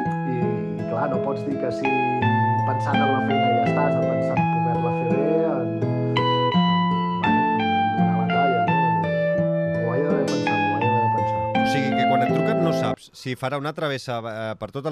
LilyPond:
<<
  \new Staff \with { instrumentName = "Pedal steel guitar" } { \time 3/4 \key a \minor \tempo 4 = 84 gis''2 r8 gis''8 | a''4 g''8 f''8 e''4 | gis''2~ gis''8 b''8 | b''4 a''8 g''4 f''8 |
a''8 d''2 gis''8 | a''4 g''8 f''8 e''4 | }
  \new Staff \with { instrumentName = "Steel-string acoustic guitar" } { \time 3/4 \key a \minor << { r4 e'4 e'8 gis'8 | r8 c''8 c'4 g'8 c''8 | r8 b'8 e'4 gis'8 b'8 | r8 a'8 d'4 f'8 a'8~ |
a'8 a'8 r8 b'8 c'16 d'8. | r8 c''8 c'4 g'8 c''8 | } \\ { e8 gis4 gis4. | a,4 a4 e4 | e4 gis4 b,4 | f4 a4 f4 |
e4 e4 gis4 | a,4 a4 e4 | } >> }
>>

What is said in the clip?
i, i clar, no pots dir que si pensant en la feina ja estàs, de pensar en poder-la fer bé, en, en, bueno, en, en donar la talla, no? I, M'ho vaig haver de pensar, m'ho vaig haver de pensar. O sigui que quan et truquen no saps si farà una travessa eh, per tots